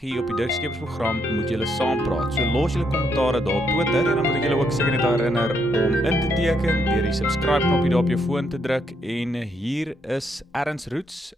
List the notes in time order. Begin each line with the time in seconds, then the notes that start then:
0.11 F2 C4 F4
0.30 D#6
0.49 D#5 F5
0.86 C3
1.05 C5 D#6
1.24 F4 G4
1.43 C5
1.62 G#3 C5
1.81 F4 G#4
1.99 C#2 C4 D#4
2.18 D#6
2.37 D#5 F5
2.74 C3
2.93 C#5 D#6
3.12 D#4 G#4
3.31 C5
3.49 G#3 C#5
3.68 D#4 C5
3.86 A#1 C4 F4 A#4
4.05 G3 G4 F6
4.25 D3 F5
4.42 A#4 D5
4.62 C3
4.80 G3 C5 F6
4.99 F4 G4 G5
5.18 C5
5.37 A#3 C5 D6
5.55 F4 A#4
5.74 C2 E4 G4 A#4
5.93 A#3 A#4 G6
6.11 E3 E5 G5
6.30 C5 E5
6.50 C3
6.68 A#3 C5 G6
6.86 G4 G5
7.06 E5
7.24 C4 C5 E6
7.42 G4 A#4
7.60 F2 F3 F4 C5 G5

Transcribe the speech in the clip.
hier op die Dirk Skeepers program moet julle saam praat. So los julle kommentare daar op Twitter en dan moet ek julle ook seker net herinner om in te teken deur die subscribe knoppie daar op jou foon te druk en hier is Erns Root Roots.